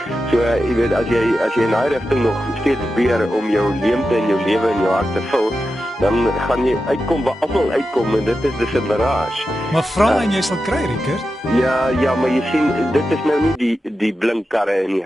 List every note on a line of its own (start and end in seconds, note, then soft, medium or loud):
0.05 0.77 C2 medium
0.05 0.78 C2 medium
0.05 0.78 C3 medium
0.05 0.77 D#3 medium
0.05 0.78 G3 medium
0.05 0.78 C4 medium
0.05 0.78 D#4 medium
0.05 0.78 G4 medium
0.05 0.79 G4 medium
0.05 0.59 G5 medium
0.10 0.55 D#4 medium
0.10 0.55 D#5 medium
0.57 1.04 G4 medium
0.57 1.09 D#5 medium
0.57 1.09 G5 medium
0.82 1.03 G1 medium
0.82 1.03 G2 medium
0.82 1.03 D#3 soft
0.82 1.03 G3 soft
0.82 1.03 C4 medium
0.82 1.03 C4 soft
0.82 1.03 D#4 medium
0.82 1.03 G4 medium
1.06 1.27 A#1 medium
1.06 1.27 A#2 medium
1.06 1.27 D#3 medium
1.06 1.27 G3 soft
1.06 1.27 A#3 medium
1.06 1.27 A#3 soft
1.06 1.27 D#4 medium
1.06 1.27 G4 medium
1.06 1.28 G4 medium
1.06 1.43 A#4 medium
1.06 2.08 G5 medium
1.06 1.46 A#5 medium
1.46 1.80 A#4 medium
1.46 1.83 A#5 medium
1.56 1.77 A#1 medium
1.56 1.77 A#2 medium
1.56 1.77 D#3 medium
1.56 1.77 G3 medium
1.56 1.77 A#3 medium
1.56 1.77 D#4 medium
1.56 1.77 G4 medium
1.84 1.93 F1 soft
1.84 1.94 G4 medium
1.84 1.94 G5 medium
1.88 1.94 F1 soft
1.93 1.99 F#1 soft
2.00 2.06 G1 medium
2.00 2.75 D#3 medium
2.05 2.76 G#1 medium
2.05 2.76 G#2 medium
2.05 2.75 G#3 soft
2.05 2.76 C4 medium
2.05 2.76 D#4 medium
2.05 2.76 G#4 medium
2.05 2.77 G#4 medium
2.05 3.04 G#5 medium
2.09 2.53 G#4 medium
2.09 2.53 G#5 medium
2.58 3.02 G4 medium
2.58 3.02 G5 medium
2.79 3.00 D#1 medium
2.79 3.00 D#2 medium
2.79 3.00 D#3 medium
2.79 3.00 G#3 medium
2.79 3.00 C4 medium
2.79 3.00 C4 soft
2.79 3.00 D#4 medium
2.79 3.00 G#4 medium
3.03 3.25 F2 medium
3.03 3.24 F3 medium
3.03 3.25 G#3 medium
3.03 3.24 C4 medium
3.03 3.25 C4 medium
3.03 3.25 F4 medium
3.03 3.25 G#4 medium
3.03 3.18 F5 medium
3.03 4.04 G#5 medium
3.08 3.18 F4 medium
3.31 3.42 C4 soft
3.31 3.42 C5 medium
3.53 3.74 C2 medium
3.53 3.74 C3 medium
3.53 3.74 F3 medium
3.53 3.74 G#3 medium
3.53 3.74 C4 medium
3.53 3.74 F4 medium
3.53 3.74 G#4 medium
3.57 3.68 D#4 medium
3.57 3.67 D#5 medium
3.81 3.90 D2 soft
3.81 4.50 D4 medium
3.81 4.56 D5 medium
3.90 3.96 D#2 soft
3.90 3.97 D#2 soft
3.97 4.03 E2 medium
3.97 4.02 E2 medium
4.02 4.73 F2 medium
4.02 4.73 F3 medium
4.02 4.73 G#3 medium
4.02 4.73 D4 medium
4.02 4.73 F4 medium
4.02 4.73 G#4 medium
4.02 4.74 G#4 medium
4.02 5.02 A#5 medium
4.54 4.99 F4 medium
4.54 4.99 F5 medium
4.76 4.97 F2 medium
4.76 4.97 F3 medium
4.76 4.97 G#3 medium
4.76 4.97 D4 medium
4.76 4.97 D4 soft
4.76 4.97 F4 medium
4.76 4.97 G#4 medium
5.00 5.21 F2 medium
5.00 5.22 F2 medium
5.00 5.22 F3 medium
5.00 5.22 G3 medium
5.00 5.22 C4 medium
5.00 5.22 F4 medium
5.00 5.22 G4 medium
5.00 5.26 G4 medium
5.00 5.25 G5 medium
5.00 6.02 C6 medium
5.28 5.40 G#4 medium
5.28 5.39 G#5 medium
5.49 5.71 C2 medium
5.49 5.71 C3 medium
5.49 5.71 F3 medium
5.49 5.71 G3 medium
5.49 5.71 C4 medium
5.49 5.71 F4 medium
5.49 5.71 G4 medium
5.49 5.63 G4 medium
5.49 5.63 G5 medium
5.77 5.93 F4 soft
5.77 5.94 F5 medium
5.94 6.69 D3 medium
5.94 6.00 G#5 soft
5.99 6.70 G1 medium
5.99 6.70 G2 medium
5.99 6.70 G3 medium
5.99 6.70 C4 medium
5.99 6.71 C4 medium
5.99 6.70 D4 medium
5.99 6.71 G4 medium
5.99 6.72 G4 medium
5.99 6.47 G4 soft
5.99 6.47 G5 medium
5.99 7.00 A#5 medium
6.73 6.95 D2 medium
6.73 6.95 D3 medium
6.73 6.95 G3 soft
6.73 6.95 C4 soft
6.73 6.95 C4 medium
6.73 6.95 D4 medium
6.73 6.95 G4 medium
6.99 7.20 G1 medium
6.99 7.20 G2 medium
6.99 7.20 D3 medium
6.99 7.20 G3 medium
6.99 7.20 B3 medium
6.99 7.20 B3 soft
6.99 7.20 D4 medium
6.99 7.20 G4 medium
6.99 7.47 B5 medium
7.48 7.70 D2 medium
7.48 7.70 D3 medium
7.48 7.70 G3 medium
7.48 7.70 B3 medium
7.48 7.70 D4 medium
7.48 7.62 F4 soft
7.48 7.70 G4 medium
7.48 8.00 B5 medium
7.52 7.63 F5 medium
7.77 7.99 F4 soft
7.77 8.00 F5 medium
7.97 8.69 C2 medium
7.97 8.70 C2 medium
7.97 8.70 C3 medium
7.97 8.69 D#3 medium
7.97 8.69 G3 medium
7.97 8.69 C4 medium
7.97 8.70 C4 soft
7.97 8.70 D#4 medium
7.97 8.70 G4 medium
7.97 8.97 C6 medium
8.02 8.13 D#4 soft
8.02 8.14 D#5 medium
8.26 8.37 F4 soft
8.26 8.38 F5 medium
8.51 8.96 G4 medium
8.51 8.97 G5 medium
8.72 8.94 G1 medium
8.72 8.94 G2 medium
8.72 8.94 D#3 medium
8.72 8.94 G3 soft
8.72 8.94 C4 soft
8.72 8.94 C4 medium
8.72 8.94 D#4 medium
8.72 8.94 G4 medium
8.97 9.19 D2 medium
8.97 9.19 D3 medium
8.97 9.19 A3 medium
8.97 9.19 C4 medium
8.97 9.19 D4 medium
8.97 9.19 F#4 medium
8.97 9.34 A4 medium
8.97 9.36 A5 medium
8.97 9.98 C6 medium
9.38 9.71 A4 medium
9.38 9.71 A5 medium
9.47 9.68 A1 medium
9.47 9.68 A2 medium
9.47 9.68 D3 medium
9.47 9.68 A3 medium
9.47 9.68 C4 medium
9.47 9.68 D4 medium
9.47 9.68 F#4 medium
9.75 9.85 F#4 medium
9.75 9.85 F#5 medium
9.95 10.67 D2 medium
9.95 9.96 D3 medium
9.95 10.67 D3 medium
9.95 10.67 G3 medium
9.95 10.67 B3 medium
9.95 10.68 B3 soft
9.95 10.67 D4 medium
9.95 10.67 G4 medium
9.95 10.96 B5 medium
9.99 10.68 G4 medium
9.99 10.44 G4 medium
9.99 10.44 G5 medium
10.49 10.93 B4 medium
10.49 10.93 B5 medium
10.70 10.91 D2 medium
10.70 10.92 D2 medium
10.70 10.92 D3 medium
10.70 10.92 G3 medium
10.70 10.92 B3 medium
10.70 10.92 B3 soft
10.70 10.92 D4 medium
10.70 10.92 G4 medium
10.94 11.16 D#2 medium
10.94 11.16 D#3 medium
10.94 11.16 G3 medium
10.94 11.16 C4 medium
10.94 11.16 D#4 medium
10.94 11.16 G4 medium
10.94 11.95 G5 medium
10.99 11.20 C5 medium
10.99 11.22 C6 medium
11.23 11.34 G4 medium
11.23 11.34 G5 medium
11.44 11.65 D#2 medium
11.44 11.65 D#3 medium
11.44 11.65 G3 medium
11.44 11.65 C4 medium
11.44 11.65 D#4 medium
11.44 11.92 D#4 medium
11.44 11.65 G4 medium
11.44 11.66 G4 medium
11.44 11.96 D#5 medium
11.75 11.81 D2 soft
11.75 11.82 D2 soft
11.80 11.87 D#2 medium
11.80 11.88 D#2 medium
11.87 11.93 E2 medium
11.87 11.94 E2 medium
11.91 12.64 F2 medium
11.91 11.92 F3 medium
11.91 12.64 F3 medium
11.91 12.63 G#3 medium
11.91 12.64 D4 medium
11.91 12.64 F4 medium
11.91 12.64 G#4 medium
11.91 12.93 G#5 medium
11.95 12.41 D4 medium
11.95 12.65 G#4 medium
11.95 12.46 D5 medium
12.45 12.90 F4 medium
12.45 12.90 F5 medium
12.67 12.88 F2 medium
12.67 12.88 F3 medium
12.67 12.88 G#3 medium
12.67 12.88 D4 medium
12.67 12.89 D4 medium
12.67 12.88 F4 medium
12.67 12.89 G#4 medium
12.91 13.13 G1 medium
12.91 13.13 G2 medium
12.91 13.13 D#3 medium
12.91 13.13 G3 medium
12.91 13.13 C4 medium
12.91 13.13 D#4 medium
12.91 13.13 G4 medium
12.91 13.14 G4 medium
12.91 13.28 G4 medium
12.91 13.28 G5 medium
12.91 13.42 A#5 medium
13.31 13.55 G4 medium
13.31 13.55 G5 medium
13.41 13.55 G1 medium
13.41 13.55 G2 medium
13.41 13.55 D3 medium
13.41 13.55 G3 medium
13.41 13.55 B3 medium
13.41 13.55 F4 medium
13.41 13.55 G4 medium
13.41 13.55 B5 medium